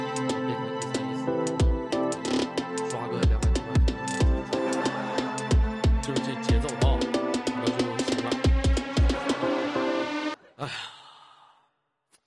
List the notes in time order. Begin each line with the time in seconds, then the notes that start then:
Already playing: C4 A4 G5 B5, riser
0.16 closed hi-hat
0.29 snare, closed hi-hat
0.82 closed hi-hat
0.94 snare, closed hi-hat
1.02 A5
1.27 C4 E4 G4 B4
1.47 closed hi-hat
1.60 C4 E4 G4 B4, kick, snare, closed hi-hat
1.92 C4 E4 G4 D5, snare
2.12 closed hi-hat
2.25 snare, closed hi-hat
2.28 snare
2.31 snare
2.33 snare
2.36 snare
2.39 snare
2.42 snare
2.58 snare
2.78 closed hi-hat
2.90 closed hi-hat
3.23 kick, snare
3.43 kick, closed hi-hat
3.56 snare, closed hi-hat
3.75 kick
3.88 snare
4.08 closed hi-hat
4.11 closed hi-hat
4.14 closed hi-hat
4.17 C4 E4 G4 C5, kick, snare, closed hi-hat
4.53 C4 E4 G4 C5, snare
4.73 closed hi-hat
4.86 snare, closed hi-hat
5.18 snare
5.38 closed hi-hat
5.51 kick, snare, closed hi-hat
5.84 kick, snare
6.03 closed hi-hat
6.16 snare, closed hi-hat
6.49 kick, snare
6.69 closed hi-hat
6.82 C4 E4 G4 B4, kick, snare, closed hi-hat
7.01 snare
7.14 C4 E4 G4 D5, snare
7.34 snare, closed hi-hat
7.47 snare, closed hi-hat
7.67 snare
7.79 snare
7.99 snare, closed hi-hat
8.08 snare
8.12 snare, closed hi-hat
8.18 snare
8.32 snare
8.44 kick, snare
8.64 kick, snare, closed hi-hat
8.77 snare, closed hi-hat
8.97 kick, snare
9.09 snare
9.29 snare, closed hi-hat
9.42 C4 E4 G4 C5
9.75 C4 E4 G4 C5